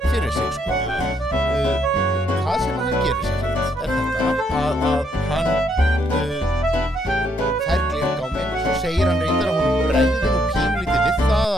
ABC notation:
X:1
M:4/4
L:1/8
Q:"Swing" 1/4=188
K:D
V:1 name="Accordion"
c d2 e f g f d | e3 c3 F A- | A B2 c d e d B | =c3 A3 c d- |
d e2 f g z B d- | d e2 f g z B c- | c d2 e2 f2 e | _e6 =c2 |
[K:Bb] d2 g f f2 d2 |]
V:2 name="Violin"
z8 | z8 | z8 | z8 |
z8 | z8 | z8 | z2 =F G A _B =c2 |
[K:Bb] z8 |]
V:3 name="Steel-string acoustic guitar"
[D,F,A,CF] z [D,F,A,CF] z [D,F,A,CF] [A,CF] [D,F,A,CF] z | [C,E,B,CG] z [C,E,B,CG] z [C,E,^A,CF] [A,CF] [C,E,A,CF] z | [B,,F,A,DF] z [B,,F,A,DF] z [B,,F,A,DF] [A,DF] [B,,F,A,DF] z | [E,G,=CEA] z [E,G,CEA] z [D,A,CFA] [CFA] [D,A,CFA] z |
[D,F,B,DG] z [D,F,B,DG] z [D,F,B,DG] [B,DG] [D,F,B,DG] z | [E,B,DG] z [E,B,DG] z [C,E,A,CG] [A,CG] [C,E,A,CG] z | [D,F,A,CF] z [D,F,A,CF] z [D,F,A,CF] [A,CF] [D,F,A,CF] z | [=F,=C_EA] z [F,CEA] z [F,CEA] [CEA] [F,CEA] z |
[K:Bb] [D,F,B,DA] z [D,F,B,DA] z [D,F,B,DA] z [D,F,B,DA] z |]
V:4 name="Upright bass" clef=bass
D,,4 A,,,2 B,,,2 | C,,4 F,,4 | B,,,4 F,,,4 | A,,,4 D,,4 |
G,,,4 D,,4 | E,,,4 A,,,4 | D,,4 A,,,4 | =F,,4 =C,,4 |
[K:Bb] B,,,2 A,,,2 B,,,2 C,,2 |]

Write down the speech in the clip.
fyrir sig sko. Uh, það sem að hann gerir sem sagt er þetta að, að hann uh, fær glergáminn, svo segir hann reyndar að húnum bregði nú pínlítið við það